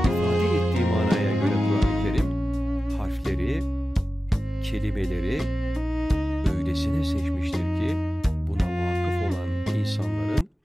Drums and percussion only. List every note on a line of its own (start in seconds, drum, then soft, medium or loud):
0.04 kick loud
0.04 ride medium
0.40 ride soft
0.76 ride medium
1.10 snare loud
1.10 ride medium
1.47 ride soft
1.82 kick medium
1.82 ride medium
2.18 kick medium
2.18 closed hi-hat medium
2.53 closed hi-hat soft
2.90 closed hi-hat soft
3.24 cross-stick medium
3.24 closed hi-hat soft
3.61 closed hi-hat soft
3.96 kick medium
3.96 closed hi-hat medium
4.32 kick medium
4.32 closed hi-hat medium
4.68 closed hi-hat soft
5.04 closed hi-hat medium
5.39 cross-stick medium
5.39 closed hi-hat soft
5.75 closed hi-hat soft
6.10 kick medium
6.10 closed hi-hat medium
6.46 kick medium
6.46 closed hi-hat medium
6.82 closed hi-hat soft
7.18 closed hi-hat medium
7.52 cross-stick medium
7.52 closed hi-hat medium
7.88 closed hi-hat soft
8.24 kick medium
8.24 closed hi-hat medium
8.60 kick medium
8.60 closed hi-hat medium
8.95 closed hi-hat soft
9.31 closed hi-hat medium
9.66 cross-stick medium
9.66 closed hi-hat medium
10.02 closed hi-hat soft
10.37 closed hi-hat medium